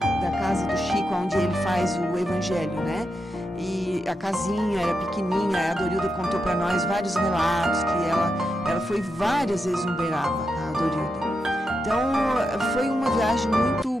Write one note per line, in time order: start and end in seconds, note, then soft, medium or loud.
0.02 0.46 D#1 medium
0.02 0.46 D#2 medium
0.02 0.35 G5 loud
0.33 0.69 F5 loud
0.48 0.88 G3 medium
0.48 0.88 A#3 medium
0.48 0.89 D#4 medium
0.69 0.91 D#5 loud
0.90 1.30 G3 medium
0.90 1.31 A#3 medium
0.90 1.31 D#4 medium
0.90 1.33 G5 loud
1.32 1.78 G1 medium
1.32 1.79 G2 medium
1.32 1.55 D#5 loud
1.53 1.78 D5 loud
1.77 2.24 G3 medium
1.77 2.24 A#3 medium
1.77 2.25 D#4 medium
1.77 2.03 F5 loud
2.03 2.28 D#5 medium
2.26 2.78 G#1 medium
2.26 2.78 G#2 medium
2.26 2.75 F3 soft
2.26 2.75 C4 soft
2.26 2.76 F4 soft
2.26 2.53 D5 medium
2.51 2.78 C5 medium
2.77 3.30 A#1 medium
2.77 3.31 A#2 medium
2.77 4.10 A#4 medium
3.33 3.82 F3 medium
3.33 3.82 D4 medium
3.33 3.82 F4 medium
3.85 4.31 F3 soft
3.85 4.31 D4 soft
3.85 4.32 F4 medium
4.33 4.83 D#2 medium
4.33 4.57 C5 medium
4.33 4.58 C6 loud
4.58 4.83 A#4 medium
4.58 4.84 A#5 medium
4.83 5.30 G3 medium
4.83 5.30 A#3 medium
4.83 5.30 D#4 medium
4.83 5.08 D5 medium
4.83 5.09 D6 loud
5.08 5.32 C5 medium
5.08 5.33 C6 medium
5.32 5.75 G3 medium
5.32 5.75 A#3 medium
5.32 5.75 D#4 medium
5.32 5.55 A#4 medium
5.32 5.56 A#5 loud
5.54 5.77 G5 medium
5.54 5.78 G6 loud
5.76 6.24 D#2 medium
5.76 5.99 F5 medium
5.76 6.00 F6 loud
5.99 6.23 D#5 medium
5.99 6.24 D#6 loud
6.24 6.69 G#3 medium
6.24 6.69 A#3 medium
6.24 6.69 D4 medium
6.24 6.47 D5 medium
6.24 6.48 D6 loud
6.46 6.69 D#5 medium
6.46 6.71 D#6 loud
6.70 7.14 G#3 medium
6.70 7.14 A#3 medium
6.70 7.14 D4 medium
6.70 7.14 F5 loud
6.70 7.16 F6 loud
7.16 7.63 D#2 medium
7.16 7.38 D#5 loud
7.16 7.39 D#6 loud
7.39 7.63 D5 medium
7.39 7.64 D6 loud
7.63 8.12 G3 medium
7.63 8.12 A#3 medium
7.63 8.12 D#4 medium
7.63 7.88 F5 loud
7.63 7.90 F6 loud
7.87 8.13 D#5 medium
7.87 8.14 D#6 loud
8.12 8.66 G#2 medium
8.12 8.63 F3 medium
8.12 8.63 C4 medium
8.12 8.64 F4 medium
8.12 8.39 D5 medium
8.12 8.40 D6 loud
8.40 8.65 C5 medium
8.40 8.67 C6 loud
8.66 9.21 A#2 medium
8.66 9.18 D#5 medium
8.66 9.21 D#6 loud
9.20 9.73 F3 medium
9.20 9.73 A#3 medium
9.20 9.73 F4 medium
9.20 9.73 D5 medium
9.20 9.76 D6 medium
9.74 10.24 F3 medium
9.74 10.24 A#3 medium
9.74 10.24 F4 medium
9.74 9.89 D#6 loud
9.87 10.02 F6 loud
9.99 10.14 D#6 loud
10.13 10.27 D6 medium
10.24 10.75 D#2 medium
10.24 10.49 C5 medium
10.24 10.50 C6 loud
10.48 10.74 A#4 medium
10.48 10.75 A#5 medium
10.75 11.21 G3 medium
10.75 11.21 A#3 medium
10.75 11.21 D#4 medium
10.75 10.99 D5 medium
10.75 11.00 D6 loud
10.98 11.22 C5 medium
10.98 11.23 C6 medium
11.22 11.66 G3 medium
11.22 11.66 A#3 medium
11.22 11.66 D#4 medium
11.22 11.45 A#4 medium
11.22 11.46 A#5 loud
11.45 11.68 G5 medium
11.45 11.69 G6 loud
11.67 12.15 D#2 medium
11.67 11.91 F5 medium
11.67 11.92 F6 loud
11.91 12.14 D#5 medium
11.91 12.16 D#6 loud
12.14 12.60 G#3 medium
12.14 12.60 A#3 medium
12.14 12.60 D4 medium
12.14 12.38 D5 medium
12.14 12.40 D6 loud
12.36 12.61 D#5 medium
12.36 12.62 D#6 loud
12.60 13.04 G#3 medium
12.60 13.04 A#3 medium
12.60 13.05 D4 medium
12.60 13.04 F5 loud
12.60 13.07 F6 loud
13.06 13.54 D#2 medium
13.06 13.52 G3 medium
13.06 13.52 A#3 medium
13.06 13.52 D#4 medium
13.06 13.29 C5 loud
13.06 13.31 C6 loud
13.29 13.53 A#4 medium
13.29 13.54 A#5 loud
13.53 13.82 G#1 medium
13.53 13.82 F3 medium
13.53 13.82 G#3 medium
13.53 13.82 C4 medium
13.53 13.77 D5 loud
13.53 13.79 D6 loud
13.78 13.82 C5 medium
13.78 13.82 C6 loud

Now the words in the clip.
da casa do Chico, onde ele faz o Evangelho, né? E a casinha era pequenininha, a Dorilda contou para nós vários relatos, que ela, ela foi várias vezes em Uberaba, a Dorilda. Então, foi uma viagem muito